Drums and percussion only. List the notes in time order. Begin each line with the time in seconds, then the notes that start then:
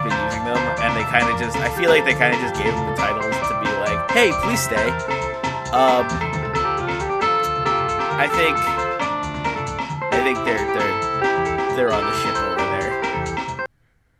0.10 snare, low conga, low agogo, maracas
0.31 kick, maracas
0.44 snare
0.54 snare, low agogo, maracas
0.65 low conga
0.77 kick, maracas
0.87 snare, high conga, low agogo
0.99 high conga, low conga, maracas
1.09 high conga
1.20 kick, snare, low agogo, maracas
1.43 maracas
1.54 snare, high conga, low agogo
1.65 kick, maracas
1.87 snare, low conga, low agogo, maracas
2.10 kick, maracas
2.32 snare, low agogo, maracas
2.44 low conga
2.54 kick, maracas
2.64 snare, high conga, low agogo
2.76 high conga, low conga, maracas
2.87 high conga
2.98 kick, snare, low agogo, maracas
3.22 maracas
3.31 snare, high conga, low agogo
3.43 kick, maracas
3.65 snare, low conga, low agogo, maracas
3.86 kick, maracas
4.08 snare, low agogo, maracas
4.21 low conga
4.31 kick, maracas
4.42 snare, high conga, low agogo
4.54 high conga, low conga, maracas
4.66 snare, high conga
4.76 kick, snare, low agogo, maracas
4.88 snare
4.99 maracas
5.09 snare, high conga, low agogo
5.21 kick, maracas
5.32 snare
5.43 snare, high conga, low conga, low agogo, maracas
5.54 snare
5.65 kick, maracas
5.77 snare
5.88 snare, low agogo, maracas
5.99 low conga
6.09 kick, snare, maracas
6.21 high conga, low agogo
6.33 mid tom, high conga, low conga, maracas
6.45 floor tom, high conga
6.55 kick, snare, crash, low agogo, maracas
6.77 high conga, low conga, maracas
6.88 snare, low agogo
7.00 kick, maracas
7.11 maracas
7.21 snare, low conga, low agogo, maracas
7.43 kick, maracas
7.55 high conga, maracas
7.66 snare, low agogo, maracas
7.78 high conga, maracas
7.89 kick, maracas
8.00 snare, low agogo
8.11 low conga, maracas
8.22 snare
8.34 kick, snare, low agogo, maracas
8.56 high conga, low conga, maracas
8.67 snare, low agogo
8.78 kick, maracas
8.90 snare, maracas
8.99 snare, low conga, low agogo, maracas
9.23 kick, maracas
9.34 snare, high conga, maracas
9.44 snare, low agogo, maracas
9.57 high conga, maracas
9.67 kick, maracas
9.79 snare, low agogo
9.90 low conga, maracas
10.12 kick, snare, low agogo, maracas
10.35 high conga, low conga, maracas
10.46 snare, low agogo
10.57 kick, maracas
10.68 maracas
10.79 snare, low conga, low agogo, maracas
10.91 snare
11.02 kick, maracas
11.13 high conga, maracas
11.24 snare, low agogo, maracas
11.35 high conga, maracas
11.45 kick, maracas
11.58 snare, low agogo
11.69 low conga, maracas
11.90 kick, snare, low agogo, maracas
12.13 high conga, low conga, maracas
12.25 snare, low agogo
12.35 kick, low conga, maracas
12.58 snare, low conga, low agogo, maracas
12.70 high conga
12.81 kick, maracas
12.92 maracas
13.03 snare, low agogo, maracas
13.14 high conga
13.26 kick, maracas
13.37 snare, low agogo
13.48 low conga, maracas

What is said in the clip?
been using them, and they kind of just I feel like they kind of just gave them the titles to be like, hey, please stay. Um, I think. I think they're they're they're on the ship over there.